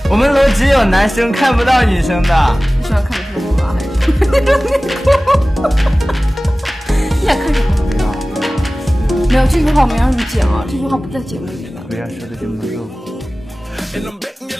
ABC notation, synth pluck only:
X:1
M:4/4
L:1/16
Q:"Swing 16ths" 1/4=136
K:Ebdor
V:1 name="Synth pluck"
d2 z2 d2 z2 B2 z2 d2 z2 | z6 B2 z F6 z | c2 z2 c2 z2 A2 z2 c2 z2 | z6 B2 z B6 z |
B2 z2 B2 z2 G2 z2 B2 z2 | z6 F2 z E6 z | z16 | z16 |]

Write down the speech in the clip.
我们楼只有男生，看不到女生的。你喜欢看女生的 bra 还是喜欢看女生的 内裤？你想看什么？不要不要，就是没有这句话我没让你剪啊，这句话不在节目里的。不要说的这么露骨。